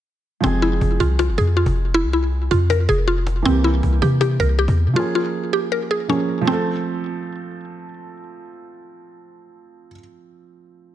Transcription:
0.40 808-style bass F1, felt piano F3 G#3, synth pluck C4, cajon bass
0.45 felt piano C4 G#4
0.62 synth pluck E4
0.81 808-style bass F1, cajon bass
1.00 808-style bass C2, synth pluck F4, cajon bass
1.19 synth pluck F4, cajon slap
1.28 808-style bass G1
1.38 808-style bass F2, synth pluck G#4, cajon bass
1.57 synth pluck F4, cajon slap
1.66 808-style bass F1, cajon bass
1.76 cajon slap
1.94 synth pluck E4, cajon slap
2.04 808-style bass C2
2.13 synth pluck E4
2.32 cajon slap
2.51 808-style bass F2, synth pluck F4, cajon bass, cajon slap
2.70 synth pluck A#4, cajon slap
2.89 808-style bass F1, synth pluck G#4, cajon bass
3.08 synth pluck F4, cajon slap
3.27 cajon slap
3.42 808-style bass C2, felt piano E3 A#3 C4, synth pluck C4, cajon bass
3.48 felt piano G4
3.64 synth pluck E4, cajon slap
3.83 808-style bass C2, cajon bass
4.02 808-style bass C3, synth pluck G4, cajon bass
4.21 synth pluck G4, cajon slap
4.40 808-style bass C2, synth pluck A#4, cajon bass
4.59 synth pluck G4, cajon slap
4.68 808-style bass E2, cajon bass
4.77 cajon slap
4.87 808-style bass C3
4.94 felt piano F3 A#3, synth pluck F4
4.98 felt piano C#4 G#4
5.15 synth pluck F4
5.53 synth pluck G4
5.72 synth pluck A#4
5.91 synth pluck G#4
6.08 felt piano F3 A#3 C#4 G#4, synth pluck C#4
6.41 felt piano F3 A3
6.47 synth pluck C4, felt piano C4
6.53 felt piano A4

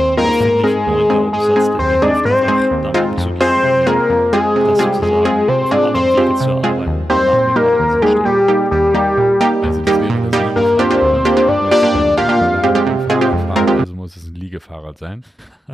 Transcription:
Already playing: synth pluck D#2, analog synth lead C5
0.17 synth pluck G#3 C4 D#4 F4, analog synth lead A#4
0.41 synth pluck G#2
0.64 synth pluck G#3 C4 D#4 A#4, analog synth lead G#4
0.87 synth pluck D#2
1.10 synth pluck G#3 C4 D#4 G#4
1.33 synth pluck G#2, analog synth lead G#4
1.56 synth pluck G#3 C4 D#4 G#4
1.79 synth pluck D#2, analog synth lead C5
2.02 synth pluck G#3 C4 D#4 G#4, analog synth lead D5
2.25 synth pluck G#2, analog synth lead C5
2.48 synth pluck G#3 C4 D#4 G#4
2.71 synth pluck D#2
2.94 synth pluck G#3 C4 D#4 F4
3.17 synth pluck F2
3.41 synth pluck G#3 C4 F4 G#4, analog synth lead C5
3.64 synth pluck C3
3.87 synth pluck G#3 C4 F4 G#4, analog synth lead A#4
4.10 synth pluck F2
4.33 synth pluck G#3 C4 F4 G#4, analog synth lead G#4
4.56 synth pluck C3
4.79 synth pluck G#3 C4 F4 G#4, analog synth lead G4
5.02 synth pluck F2, analog synth lead G#4
5.25 synth pluck G#3 C4 F4 G#4
5.48 synth pluck C3, analog synth lead C5
5.71 synth pluck G#3 C4 F4 G#4, analog synth lead D5
5.94 synth pluck F2, analog synth lead C5
6.17 synth pluck G#3 C4 F4 G4
6.41 synth pluck C3
6.64 synth pluck G#3 C4 F4 G#4
6.87 synth pluck D#2
7.10 synth pluck G3 A#3 D#4 G4, analog synth lead C5
7.33 synth pluck A#2
7.56 synth pluck G3 A#3 D#4 G4, analog synth lead A#4
7.79 synth pluck D#2
8.02 synth pluck G3 A#3 D#4 G4, analog synth lead G#4
8.25 synth pluck A#2, analog synth lead G4
8.48 synth pluck G3 A#3 D#4 G4
8.71 synth pluck D#2, analog synth lead G4
8.94 synth pluck G3 A#3 D#4 G4
9.18 synth pluck A#2
9.41 synth pluck G3 A#3 D#4 G4
9.64 synth pluck D#2
9.87 synth pluck G3 A#3 D#4 G4
10.10 synth pluck A#2
10.33 synth pluck G3 A#3 D#4 G4
10.56 synth pluck G2, analog synth lead A#4
10.79 synth pluck A#3 D4 F4 G4, analog synth lead C5
10.91 synth pluck A#3 D4 F4 G4
11.02 synth pluck D2
11.25 synth pluck A#3 D4 F4 G4
11.37 synth pluck A#3 D4 F4 G4
11.48 synth pluck G2, analog synth lead D5
11.71 synth pluck A#3 D4 F4 G4, analog synth lead D5
11.83 synth pluck A#3 D4 F4 G4
11.94 synth pluck D2
12.17 synth pluck A#3 D4 F4 G4, analog synth lead F5
12.29 synth pluck A#3 D4 F4 G4
12.41 synth pluck F2
12.64 synth pluck G#3 C4 F4 G4
12.75 synth pluck G#3 C4 F4 G4
12.87 synth pluck C3
13.10 synth pluck G#3 C4 F4 G#4
13.21 synth pluck G#3 C4 F4 G4
13.33 synth pluck F2
13.56 synth pluck G#3 C4 F4 A#4
13.67 synth pluck G#3 C4 F4 G4
13.79 synth pluck C3

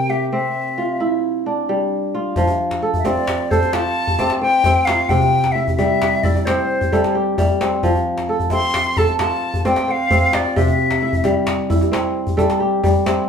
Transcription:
Already playing: kora C3 C4 A#4, flute G5
0.09 kora G4, flute E5
0.30 kora C4, flute E5
0.78 kora F4
1.00 kora E4
1.46 kora D4
1.69 kora G3
2.15 kora F4
2.36 kora F3, djembe slap, djembe bass
2.47 djembe tone
2.71 djembe slap
2.82 kora A4
2.94 djembe slap, djembe bass
2.98 flute E5
3.05 kora C4, flute D5, djembe tone
3.27 djembe slap
3.51 kora A4, flute C5, djembe bass
3.62 djembe tone
3.73 kora F4, flute A5, djembe slap
3.85 djembe slap
4.08 djembe bass
4.19 kora C4 D5, djembe tone
4.30 djembe slap
4.41 kora C5, flute G5
4.64 kora C4, djembe tone, djembe bass
4.85 kora F4, flute F5, djembe slap
4.99 djembe slap
5.09 kora C3, flute G5, djembe slap, djembe bass
5.21 djembe tone
5.44 djembe slap
5.52 kora E4, flute E5
5.68 djembe slap, djembe bass
5.75 kora G3, flute E5, djembe tone
6.02 djembe slap
6.23 kora E4, flute D5, djembe bass
6.35 djembe tone
6.45 kora C4, flute C5, djembe slap
6.58 djembe slap
6.81 djembe bass
6.92 kora G3 A4, djembe tone
7.04 djembe slap
7.15 kora G4
7.38 kora G3, djembe tone, djembe bass
7.61 kora C4, djembe slap
7.72 djembe slap
7.83 kora F3, djembe slap, djembe bass
7.95 djembe tone
8.18 djembe slap
8.29 kora A4
8.40 djembe slap, djembe bass
8.50 kora C4, flute C6, djembe tone
8.74 djembe slap
8.97 kora A4, flute A5, djembe bass
9.08 djembe tone
9.19 kora F4, flute A5, djembe slap
9.31 djembe slap
9.54 djembe bass
9.65 kora C4 D5, flute G5, djembe tone
9.76 djembe slap
9.88 kora C5, flute F5
10.11 kora C4, djembe tone, djembe bass
10.33 kora F4, flute D5, djembe slap
10.45 djembe slap
10.56 kora C3, flute E5, djembe bass
10.67 djembe tone
10.79 djembe slap
10.90 djembe slap
11.02 kora E4
11.13 djembe bass
11.24 kora G3, djembe tone
11.47 djembe slap
11.70 kora E4, djembe slap, djembe bass
11.81 djembe tone
11.92 kora C4, djembe slap
12.27 djembe bass
12.37 kora G3 A4, djembe slap, djembe tone
12.50 djembe slap
12.60 kora G4
12.83 kora G3, djembe tone, djembe bass
12.95 djembe slap
13.06 kora C4, djembe slap

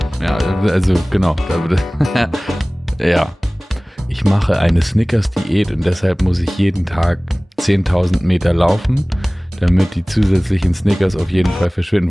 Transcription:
0.01 kick
0.12 picked electric bass B1, muted hollow-body jazz guitar stroke, closed hi-hat
0.28 hollow-body jazz guitar G#3 D4 F#4 B4, kick, high conga
0.39 picked electric bass E1, hollow-body jazz guitar G#3 D4 F#4 B4, kick, closed hi-hat
0.68 closed hi-hat, muted conga
0.82 picked electric bass G#1, muted hollow-body jazz guitar stroke, kick
0.95 picked electric bass B1, muted hollow-body jazz guitar stroke, snare, closed hi-hat, tambourine, high conga
1.10 muted hollow-body jazz guitar stroke
1.22 snare, closed hi-hat, low conga
1.38 hollow-body jazz guitar G#3 D4 F#4 C#5, kick, snare
1.49 picked electric bass E2, hollow-body jazz guitar G#3 D4 F#4 B4, closed hi-hat, muted conga, low conga
1.64 picked electric bass E2, muted hollow-body jazz guitar stroke
1.77 hollow-body jazz guitar G#3 D4 F#4 B4, kick, closed hi-hat, low conga
1.92 picked electric bass D2, muted hollow-body jazz guitar stroke
2.04 hollow-body jazz guitar G#3 D4 F#4 B4, tambourine, high conga
2.21 picked electric bass E2
2.32 muted hollow-body jazz guitar stroke, snare
2.47 picked electric bass F#1, hollow-body jazz guitar G#3 D4 F#4 B4, snare, high conga
2.61 picked electric bass E1, kick, closed hi-hat
2.88 kick, closed hi-hat, muted conga
3.16 snare, closed hi-hat, high conga
3.31 muted picked electric bass stroke
3.43 picked electric bass G#1, kick, snare, closed hi-hat
3.60 snare
3.70 kick, closed hi-hat, muted conga
3.87 muted picked electric bass stroke
3.98 picked electric bass B1, closed hi-hat, muted conga, low conga
4.26 snare, closed hi-hat, high conga
4.42 picked electric bass G#1, kick
4.54 picked electric bass E1, closed hi-hat
4.69 picked electric bass F#1, kick, high conga
4.82 picked electric bass E1, kick, closed hi-hat
5.09 closed hi-hat, muted conga
5.25 kick
5.36 snare, closed hi-hat, high conga
5.53 muted picked electric bass stroke
5.64 picked electric bass G#1, closed hi-hat, low conga
5.81 snare
5.92 closed hi-hat, muted conga
6.08 muted picked electric bass stroke
6.19 picked electric bass B1, kick, closed hi-hat, muted conga, low conga
6.47 snare, closed hi-hat, high conga
6.75 picked electric bass E1, closed hi-hat
6.91 picked electric bass F#1, high conga
7.03 picked electric bass E1, kick, closed hi-hat
7.31 kick, closed hi-hat, muted conga
7.58 snare, closed hi-hat, high conga
7.74 muted picked electric bass stroke
7.86 picked electric bass G#1, kick, snare, closed hi-hat
8.02 snare
8.13 kick, closed hi-hat, muted conga
8.29 muted picked electric bass stroke
8.40 picked electric bass B1, closed hi-hat, muted conga, low conga
8.68 snare, closed hi-hat, high conga
8.85 picked electric bass G#1, kick
8.97 picked electric bass E1, closed hi-hat
9.12 picked electric bass F#1, kick, high conga
9.24 picked electric bass E1, kick, closed hi-hat
9.52 closed hi-hat, muted conga
9.68 kick
9.80 snare, closed hi-hat, high conga
9.96 muted picked electric bass stroke
10.07 picked electric bass G#1, closed hi-hat, low conga
10.23 kick, snare
10.35 picked electric bass B1, closed hi-hat, muted conga
10.62 picked electric bass E1, kick, closed hi-hat, low conga
10.78 picked electric bass E1
10.90 snare, closed hi-hat, high conga
11.05 picked electric bass G#1, high conga
11.18 picked electric bass G1, snare, closed hi-hat
11.34 picked electric bass F#1, high conga
11.44 picked electric bass E1, hollow-body jazz guitar G3 C#4 F4 A#4, kick, crash
11.55 hollow-body jazz guitar G#3 D4 F#4 B4

